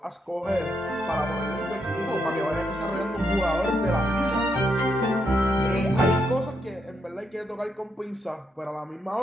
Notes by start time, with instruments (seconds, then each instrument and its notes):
0.45 double bass section F1, french horn section F3, bassoon A3, cello section A4, oboe C5, violin section F5, flute section F6
0.90 french horn section A3, viola section C4 A4, violin section A4 C5 A5
1.13 double bass section C2, french horn section G3, violin section G5
1.60 french horn section F3, viola section C4 A4, violin section A4 C5 F5
1.82 double bass section G1, french horn section E3, bassoon A#3, cello section G4, oboe C5, violin section E5, flute section G6
2.28 viola section C4 G4, violin section A#4 C5
2.51 double bass section A1, bassoon A3, cello section E4, oboe C5, flute section F6
2.96 viola section C4 F4, violin section A4 C5
3.18 double bass section A#1, french horn section F3, bassoon D4, cello section D4, oboe A#4, violin section F5, flute section F6
3.65 french horn section A3, viola section A#3 D4, violin section F4 D5 A5
3.87 double bass section A#1, french horn section G3, bassoon D4, cello section D4, oboe A#4, violin section G5, flute section D6
4.33 viola section A#3 D4, french horn section A#3, violin section A#4 D5 A#5
4.56 double bass section C2, timpani C3, french horn section G3, bassoon C4, cello section G4, oboe A#4, violin section G5, flute section F6
4.79 french horn section C4, violin section C6
5.02 french horn section A3, viola section A#3 F4, violin section G4 C5 A5
5.26 double bass section C2, timpani C3, french horn section G3, bassoon C4, cello section E4, oboe A#4, violin section G5, flute section E6
5.34 timpani C3
5.41 timpani C3
5.49 timpani C3
5.58 timpani C3
5.65 timpani C3
5.73 timpani C3, viola section A#3 E4, violin section G4 C5
5.81 timpani C3
5.89 timpani C3
5.97 double bass section F1, cello section F2, timpani F2, french horn section A3, viola section A3 F4, bassoon C4, violin section A4 C5 A5, oboe A4, flute section F6